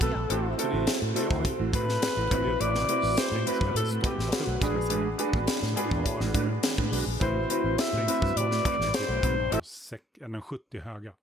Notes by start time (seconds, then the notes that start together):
Already playing: C4 E4 F#4 B4
0.01 B1 A3 C4 F#4 A4 B4, kick, closed hi-hat
0.15 A#1, muted clean electric guitar stroke
0.29 A1 A3 C4 E4 F#4 A4 C5, closed hi-hat
0.58 A3 C4 E4 F#4 A4 C5, closed hi-hat
0.72 A1 A3 E4 F#4 C5
0.87 muted fingered electric bass stroke, snare, closed hi-hat
1.02 A2, muted clean electric guitar stroke
1.15 A3 C4 E4 F#4 A4 C5, closed hi-hat
1.30 D2 A3 E4 F#4 C5, kick
1.45 kick, closed hi-hat
1.58 A1 A3 E4 F#4 C5
1.73 A2 A3 E4 F#4 B4 C5, kick, closed hi-hat
1.87 muted clean electric guitar stroke, snare
2.02 muted clean electric guitar stroke, snare, closed hi-hat
2.17 A1 A3 E4 F#4 C5
2.30 A1 A3 C4 E4 F#4 B4, kick, closed hi-hat
2.45 A#1, muted clean electric guitar stroke
2.60 A1 A3 C4 F#4 B4 D5, closed hi-hat
2.75 snare
2.88 A3 C4 E4 F#4 B4, closed hi-hat
3.03 A1 A3 C4 F#4 B4
3.17 C5, muted clean electric guitar stroke, snare, closed hi-hat
3.32 A2, muted clean electric guitar stroke
3.46 A3 C4 E4 F#4 B4, closed hi-hat
3.60 G2 A3 C4 F#4 B4, kick
3.75 A2 A4, muted clean electric guitar stroke, closed hi-hat
3.89 A3 C4 F#4 B4
4.03 A3 C4 F#4 G4 B4, kick, closed hi-hat
4.18 A1, muted clean electric guitar stroke, snare
4.32 F#4, muted clean electric guitar stroke, snare, closed hi-hat
4.47 B1 A3 C4 F#4 B4
4.61 A1 G#3 D4 F#4 G#4 B4, kick, closed hi-hat
4.76 A#1, muted clean electric guitar stroke
4.90 A1 G#3 D4 F#4 B4, closed hi-hat
5.18 G#3 D4 F#4 G#4 B4, closed hi-hat
5.33 A1 G#3 D4 F#4 B4, kick
5.47 muted clean electric guitar stroke, muted fingered electric bass stroke, snare, closed hi-hat
5.62 A2, muted clean electric guitar stroke, snare
5.76 G#3 D4 F#4 G#4 B4, closed hi-hat
5.91 E2 G#3 D4 F#4 B4, kick
6.06 muted clean electric guitar stroke, kick, closed hi-hat
6.20 A1 G#3 D4 F#4 B4, snare
6.34 A2 G#3 D4 F#4 B4, kick, closed hi-hat
6.49 muted clean electric guitar stroke
6.63 muted clean electric guitar stroke, snare, closed hi-hat
6.77 A2 G#3 D4 F#4 B4, kick
6.92 B1 G#3 D4 F#4 B4, open hi-hat
7.06 A#1, muted clean electric guitar stroke
7.20 A1 A3 C4 E4 F#4 B4 C5, kick, closed hi-hat
7.49 A3 C4 E4 F#4 B4, closed hi-hat
7.64 A1 A3 C4 F#4 B4
7.78 E5, muted clean electric guitar stroke, snare, closed hi-hat
7.92 A2, muted clean electric guitar stroke
8.07 A3 C4 E4 F#4 B4, closed hi-hat
8.21 G2 A3 C4 F#4 B4, kick
8.36 A2 D5, muted clean electric guitar stroke, closed hi-hat
8.50 A3 C4 F#4 B4, snare
8.65 A3 C4 F#4 B4, kick, closed hi-hat
8.79 A1, muted clean electric guitar stroke, snare
8.94 C5, muted clean electric guitar stroke, snare, closed hi-hat
9.08 B1 A3 C4 F#4 B4
9.22 B1 A3 C4 F#4 B4, kick, closed hi-hat
9.38 A#1
9.51 A1 A3 C4 E4 F#4 A4 C5 E5, closed hi-hat